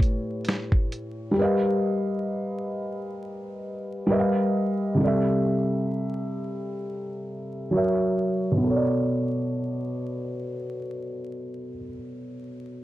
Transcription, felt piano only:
Already playing: A2 A3 G4 B4 C#5
1.31 G3 G4
1.36 A#4 B4
1.41 D#5 F5
4.07 G3 G4 A#4 B4
4.12 D#5 E5
4.19 F5
4.94 C3 G3
5.01 A4 D5
5.07 E5
7.71 F#3 F#4 A#4
7.76 C#5 E5
8.52 B2
8.57 B3
8.64 A4
8.70 C#5
8.76 D5

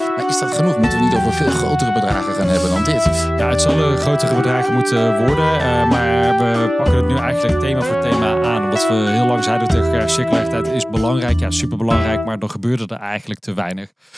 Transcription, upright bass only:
0.84 E2
2.43 E2
3.06 E2
5.28 E2
6.86 E2
7.49 E2
9.70 E2
11.28 E2
11.91 E2

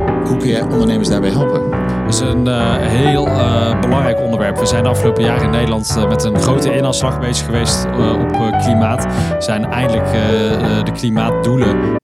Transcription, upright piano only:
Already playing: G4
0.07 G3 B3 D4 F#4
0.73 A4
1.06 G3 B3 D4 F#4
1.41 B4
3.05 G3 D4 F#4 F#5
3.26 E5
3.38 D5
4.05 C#5
4.58 B4
5.04 A4
6.02 B4
6.33 F#3 C#4 E4
6.68 C#5
7.98 G3 D4 F#4
8.34 G5
8.53 F#5
8.65 E5
9.31 D5
9.83 C#5
10.30 A4
11.29 B4
11.61 G3 B3 D4 F#4
11.95 D5

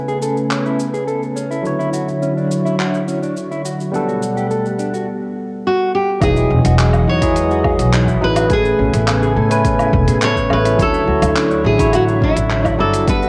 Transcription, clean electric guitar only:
0.08 G#4
0.22 A4
0.51 C#4
0.66 E4
0.94 G#4
1.07 A4
1.36 C#4
1.51 E4
1.79 E4
1.93 F#4
2.22 C#4
2.37 D4
2.65 E4
2.79 F#4
3.08 C#4
3.22 D4
3.51 E4
3.65 F#4
3.93 D4
4.08 F#4
4.37 G4
4.51 A4
4.79 D4
4.94 F#4
6.22 D#4
6.37 E4
6.65 F#4
6.79 G#4
7.07 D#4
7.22 E4
7.51 F#4
7.65 G#4
7.94 D#4
8.08 E4
8.37 F#4
8.51 A4
8.79 C#4
8.94 E4
9.23 G#4
9.36 A4
9.65 C#4
9.80 E4
10.08 G#4
10.22 A4
10.51 C#4
10.65 E4
10.94 E4
11.08 F#4
11.36 C#4
11.51 D4
11.80 E4
11.93 F#4
12.22 C#4
12.37 D4
12.65 E4
12.79 F#4
13.07 D4
13.22 F#4

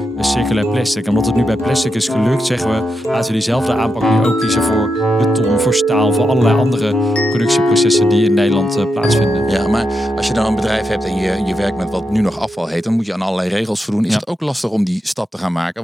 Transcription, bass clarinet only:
0.13 C#2
0.62 G#2
1.11 C#2
1.58 F2
2.07 C3
2.56 F2
3.04 C3
3.52 F2
4.00 A2
4.48 E2
4.97 A2
5.44 E2
5.93 G#2
6.41 C#3
6.91 G#2
7.42 C#3
7.94 G#2
8.49 C#3
9.03 C#2

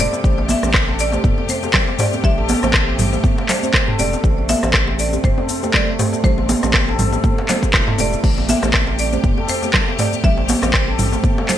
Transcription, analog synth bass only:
0.24 A1
0.63 A1
1.24 E1
2.24 A1
2.63 A1
3.99 E1
4.24 A1
4.63 A1
5.24 E1
6.24 A1
6.63 A1
7.74 E1
7.99 E1
8.24 A1
8.63 A1
9.24 E1
10.24 A1
10.63 A1

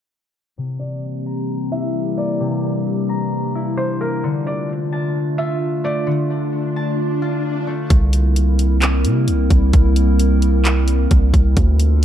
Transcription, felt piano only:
0.79 D5
1.72 E5
2.18 D5
3.77 C5
4.01 A#4
4.47 D5
5.38 E5
5.85 D5

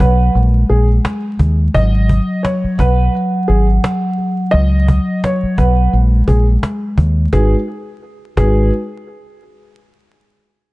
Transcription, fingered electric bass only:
0.00 B1
0.35 A#1
0.70 A#1
1.39 D#2
1.75 G#1
2.64 muted fingered electric bass stroke
2.79 B1
3.49 G#1
4.54 C#2
5.43 muted fingered electric bass stroke
5.58 B1
5.93 A#1
6.28 A#1
6.98 D#2
7.33 G#1
8.37 G#1

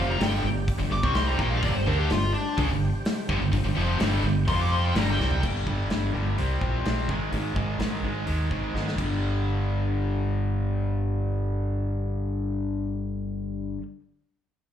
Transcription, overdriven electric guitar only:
Already playing: F2 C3 F3
0.18 G2 D3 G3
0.44 G2 D3
0.78 G2 D3
0.90 G2 D3
1.03 C3 G3 C4
1.38 A#2 F3 A#3
1.62 G2 D3
1.74 G2 D3
1.87 D3 A3 D4
2.10 G2 D3
2.58 C#3 G#3
2.69 G2 D3
3.29 G2 D3
3.41 G2 D3
3.53 G2 D3
3.66 G2 D3
3.77 F2 C3 F3
4.02 G2 D3 G3
4.26 G2 D3
4.49 F3 C4 F4
4.96 G2 D3 G3
5.19 C3 G3 C4
5.43 G2 D3 G3
5.67 G2 D3 G3
5.90 G2 D3 G3
6.14 G2 D3 G3
6.38 C3 G3 C4
6.61 C3 G3 C4
6.86 C3 G3 C4
7.09 G#2 D#3 G#3
7.32 G#2 D#3 G#3
7.56 G#2 D#3 G#3
7.79 G#2 D#3 G#3
8.04 G#2 D#3 G#3
8.27 G#2 D#3 G#3
8.51 G#2 D#3 G#3
8.75 G#2 D#3 G#3
8.96 G2 D3
9.01 G3

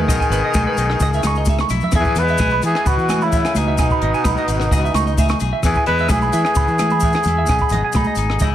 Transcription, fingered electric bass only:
0.08 B1
0.30 G#1
0.54 B1
0.77 B1
1.00 C#2
1.23 C#2
1.70 B1
1.93 E2
2.16 E2
2.39 B1
2.63 E3
2.85 C#2
2.97 E3
3.56 C#2
3.78 B1
4.02 G#1
4.24 B1
4.48 G#1
4.71 C#2
4.94 C#2
5.41 B1
5.62 E2
5.87 E2
6.09 B1
6.33 E3
6.55 C#2
6.68 E3
7.25 E2
7.49 B1
7.71 G#1
7.94 B1
8.16 G#1
8.40 C#2

